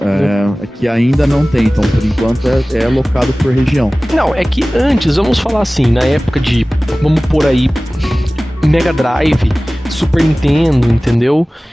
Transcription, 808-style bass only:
1.13 1.65 B1 loud
1.65 2.02 B1 medium
2.00 2.34 A1 medium
2.35 3.04 B1 medium
3.05 3.39 B1 medium
3.57 4.44 B1 medium
4.45 4.64 B1 medium
4.62 4.78 A1 loud
4.79 5.83 B1 loud
5.84 6.03 B1 medium
6.01 6.20 E2 loud
6.19 6.35 A1 medium
6.36 6.70 A1 loud
6.71 7.23 B1 loud
7.24 7.60 B1 medium
7.58 7.92 A1 medium
7.93 8.62 B1 medium
8.63 8.97 B1 medium
9.15 10.02 B1 medium
10.03 10.22 B1 medium
10.20 10.36 A1 loud
10.37 11.15 B1 loud

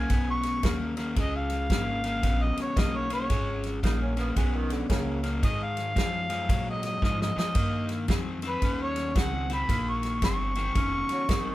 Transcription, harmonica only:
0.00 0.28 G#5 medium
0.31 0.81 C#6 medium
1.20 1.36 D#5 medium
1.36 2.44 F5 loud
2.43 2.59 D#5 medium
2.62 2.80 C#5 medium
2.79 2.98 D#5 medium
2.96 3.12 C#5 medium
3.14 3.64 C#5 medium
5.44 5.64 D#5 medium
5.63 6.65 F5 loud
6.70 6.85 D#5 medium
6.85 7.02 D#5 medium
7.05 7.21 D#5 medium
7.21 7.38 D#5 medium
7.39 7.90 D#5 medium
8.47 8.80 B4 medium
8.82 9.19 C#5 medium
9.18 9.51 F#5 medium
9.53 9.91 B5 medium
9.89 10.22 C#6 medium
10.24 11.54 C#6 loud

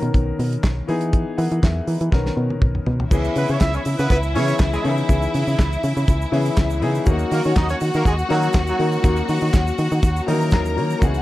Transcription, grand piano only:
0.00 0.91 D#3 loud
0.00 0.88 B3 medium
0.00 0.91 C#4 medium
0.00 0.90 A#4 loud
0.87 1.33 E3 medium
0.87 1.33 B3 medium
0.87 1.33 D#4 medium
0.87 1.34 G#4 loud
1.38 1.62 A#4 medium
1.38 1.61 F#5 medium
1.63 1.87 G#4 medium
1.63 1.86 E5 medium
1.87 2.35 D#4 medium
1.87 2.34 B4 medium
2.12 3.01 D#3 medium
2.12 3.01 B3 medium
2.12 3.02 C#4 medium
2.12 3.02 A#4 medium
3.11 4.00 E3 medium
3.11 4.01 B3 medium
3.11 4.01 C#4 medium
3.11 4.01 E4 medium
3.11 4.01 G#4 medium
4.35 4.80 E3 medium
4.35 4.80 B3 medium
4.35 4.80 C#4 medium
4.35 4.80 E4 medium
4.35 4.80 G#4 medium
4.84 5.06 E3 medium
4.84 5.07 B3 medium
4.84 5.07 C#4 medium
4.84 5.07 D#4 medium
4.84 5.07 G#4 medium
5.09 5.98 E3 medium
5.09 5.98 B3 medium
5.09 5.98 C#4 medium
5.09 5.98 E4 medium
5.09 5.98 G#4 medium
6.31 6.77 E3 medium
6.31 6.77 B3 medium
6.31 6.77 C#4 medium
6.31 6.77 E4 medium
6.31 6.78 G#4 medium
6.81 7.04 E3 medium
6.81 7.04 B3 medium
6.81 7.04 C#4 medium
6.81 7.04 D#4 medium
6.81 7.05 G#4 loud
7.05 7.95 F#3 medium
7.05 7.95 A#3 medium
7.05 7.95 C#4 medium
7.05 7.96 D#4 medium
7.05 7.96 A#4 loud
8.29 8.74 F#3 medium
8.29 8.74 A#3 medium
8.29 8.74 C#4 medium
8.29 8.74 D#4 medium
8.29 8.75 A#4 loud
8.79 9.01 F#3 medium
8.79 9.01 A#3 medium
8.79 9.01 C#4 medium
8.79 9.02 D#4 medium
8.79 9.02 A#4 medium
9.02 9.92 F#3 medium
9.02 9.92 A#3 medium
9.02 9.92 C#4 medium
9.02 9.93 D#4 medium
9.02 9.93 A#4 medium
10.27 10.33 E3 medium
10.27 10.72 A#3 medium
10.27 10.72 C#4 medium
10.27 10.72 D#4 medium
10.27 10.72 A#4 medium
10.32 10.74 F#3 medium
10.76 10.99 F#3 medium
10.76 10.99 A#3 medium
10.76 10.99 C#4 medium
10.76 10.99 D#4 medium
10.76 10.99 A#4 medium
11.01 11.21 E3 medium
11.01 11.21 B3 medium
11.01 11.21 C#4 medium
11.01 11.21 D#4 medium
11.01 11.21 G#4 medium

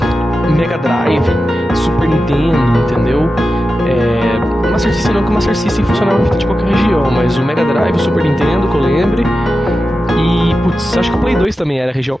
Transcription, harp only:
0.00 0.33 F4 medium
0.00 0.43 G#4 loud
0.00 0.92 B4 medium
0.33 2.00 F4 medium
0.44 0.64 G#4 medium
0.65 1.69 G#4 medium
0.86 1.33 A#4 medium
1.27 1.54 B4 medium
1.48 2.53 A#4 loud
1.70 2.11 G#4 loud
2.01 3.68 F4 medium
2.11 2.32 G#4 medium
2.32 3.37 G#4 medium
2.54 2.80 A#4 loud
2.74 4.27 B4 medium
3.37 3.79 G#4 loud
3.69 5.36 F4 medium
3.79 4.00 G#4 medium
4.00 5.05 G#4 medium
4.21 4.69 A#4 medium
4.63 4.90 B4 medium
4.84 5.89 A#4 medium
5.05 5.47 G#4 loud
5.37 7.04 F4 medium
5.47 5.68 G#4 medium
5.68 6.73 G#4 medium
5.89 6.16 A#4 medium
6.10 7.63 B4 medium
6.73 7.15 G#4 loud
7.05 8.72 F4 medium
7.15 7.36 G#4 medium
7.36 8.41 G#4 medium
7.57 8.05 A#4 medium
7.99 8.26 B4 medium
8.20 9.24 A#4 medium
8.41 8.82 G#4 loud
8.72 10.40 F4 medium
8.83 9.03 G#4 medium
9.04 10.08 G#4 medium
9.25 9.52 A#4 loud
9.46 10.99 B4 medium
10.09 10.50 G#4 loud
10.40 11.45 F4 medium
10.51 10.71 G#4 medium
10.72 11.45 G#4 medium
10.93 11.41 A#4 loud
11.35 11.45 B4 medium

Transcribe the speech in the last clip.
Mega Drive, Super Nintendo, entendeu? É, Master System não, que o Master System funcionava fita de qualquer região, mas o Mega Drive, o Super Nintendo, que eu lembre. E, putz, acho que o Play 2 também era região.